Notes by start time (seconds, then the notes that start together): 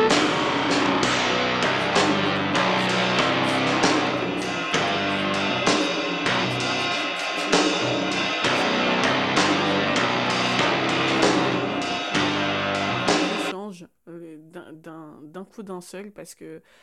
Already playing: B1 F#2 B2
0.09 F#1 B1 F#2 B2, snare, open hi-hat
0.70 snare
0.86 floor tom
1.03 B0 B1, kick, crash
1.62 C1 C2, kick, crash
1.95 G1 G2, snare, crash
2.54 B0 B1, kick, crash
2.89 crash
3.17 C1 C2, kick, snare
3.49 crash
3.66 snare
3.83 snare, crash
4.11 B0 B1
4.42 crash
4.74 G1 G2, kick, crash
5.34 crash
5.50 B0 B1
5.66 muted distorted electric guitar stroke, muted fingered electric bass stroke, snare, crash
6.26 B0 B1, kick, crash
6.43 B0 B1
6.60 crash
6.90 snare
7.19 crash
7.37 snare
7.52 snare, crash
7.81 B0 B1
8.11 crash
8.44 B0 B1, kick, crash
9.03 C1 C2, kick, crash
9.36 G1 G2, snare, crash
9.96 B0 B1, kick, crash
10.30 crash
10.58 C1 C2, kick, snare
10.89 crash
11.06 snare
11.22 snare, crash
11.52 B0 B1
11.81 crash
12.15 G1 G2, kick, crash
12.75 crash
12.90 B0 B1
13.07 muted fingered electric bass stroke, muted distorted electric guitar stroke, snare, crash